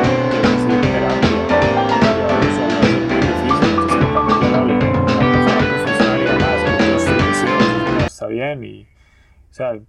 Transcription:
Already playing: F#4
0.03 B2 D3 C4, kick, snare, ride
0.31 snare, ride
0.43 B1 D3 B3, kick, snare, ride
0.69 D3 B3, snare, ride
0.83 C2 C3 G3, kick, snare, ride
1.09 snare, ride
1.22 E2 C3 A3, kick, snare, ride
1.49 F2 C3 E3 A3 C4 D4 G4 A#4 D5, snare, ride
1.62 A2 C3 A#3, kick, snare, ride
1.77 G5
1.89 A#5, snare, ride
2.01 F1 C3 A3 E5, kick, snare, ride
2.29 C3 F3 A3 B3 D4 G4, snare, ride
2.42 G1 G2 D3, kick, ride
2.70 snare, ride
2.82 B1 G2 E3, kick, snare, ride
3.08 C2 G2 E3 A3 B3 D4 F4 G4, snare, ride
3.22 E2 G2 F3, kick, snare, ride
3.49 D6, snare, ride
3.61 F2 G2 E3, kick, snare, ride
3.78 D6
3.88 G2 E3 A3 C4 D4 F#4 D6, snare, ride
4.01 D2 D3 A3, kick, high tom
4.17 D6
4.26 C#6, snare
4.32 D6
4.41 F#2 D3 B3, kick, snare
4.54 mid tom
4.67 G2 D3 B3
4.80 B2 D3 C4, kick, mid tom
4.94 mid tom
5.07 snare
5.20 C3 D3 B3 G4, kick
5.34 kick
5.46 D3 F3 A3 B3 D4 G4, snare
5.59 G1 G2 D3 A#4 B4, kick, snare, ride
5.87 C#5, snare, ride
5.99 B1 G2 E3, snare, ride
6.26 C2 G2 E3 A3 B3 D4 F4 G4 B4, snare, ride
6.39 E2 G2 F3 B4, kick, snare, ride
6.65 C#5, kick, snare, ride
6.79 F2 G2 E3, snare, ride
7.05 G2 E3 F3 A3 B3 D4 G4 B4, kick, snare, ride
7.19 G1 G2 D3 G4, kick, snare, ride
7.47 F4, snare, ride
7.58 B1 G2 E3, snare, ride
7.85 C2 G2 E3 F3 A3 B3 D4 G4, snare, ride
7.99 E2 G2 F3, kick, snare, ride

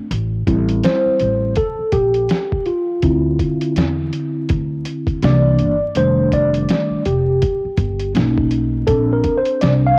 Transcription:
0.11 A1, closed hi-hat
0.47 A1 G3 C4 E4, kick, closed hi-hat
0.68 closed hi-hat
0.83 C5, snare, closed hi-hat
1.06 muted upright bass stroke
1.19 A1, closed hi-hat
1.56 A4, kick, closed hi-hat
1.79 muted upright bass stroke
1.92 A#1 G4, kick, closed hi-hat
2.14 closed hi-hat
2.29 snare, closed hi-hat
2.52 kick
2.66 F4, closed hi-hat
3.02 D2 D3 C4 E4, kick, closed hi-hat
3.39 kick, closed hi-hat
3.61 closed hi-hat
3.76 E2, snare, closed hi-hat
4.13 closed hi-hat
4.49 D2, kick, closed hi-hat
4.85 closed hi-hat
5.07 kick, closed hi-hat
5.22 C2 E3 A#3 D4 D5, snare, closed hi-hat
5.59 G1, closed hi-hat
5.95 F1 D#3 G3 A3 D4 C5, closed hi-hat
6.32 D5, kick, closed hi-hat
6.54 closed hi-hat
6.69 snare, closed hi-hat
6.91 muted upright bass stroke
7.05 F1 G4, closed hi-hat
7.42 kick, closed hi-hat
7.65 muted upright bass stroke
7.77 G1, kick, closed hi-hat
8.00 closed hi-hat
8.14 B1 A#3 C#4 D#4, snare, closed hi-hat
8.38 kick
8.51 closed hi-hat
8.87 A#1 C4 D4 A4, kick, closed hi-hat
9.13 A#4
9.24 kick, closed hi-hat
9.38 C5
9.46 closed hi-hat
9.61 C2 D5, snare, closed hi-hat
9.87 F5

